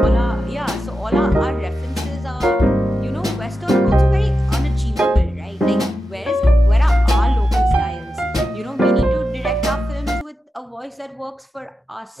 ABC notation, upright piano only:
X:1
M:4/4
L:1/8
Q:"Swing" 1/4=94
K:Eb
V:1 name="Upright piano"
[A,C_DF]2 z [G,B,DF] [EGBe]3 [FB_df] | [G,B,CE]3 [G,B,CF] [Gceg]3 [Acea] | z [G,A,CE] z _d =d f a _g | g f e [G,B,CFd] c d e f |]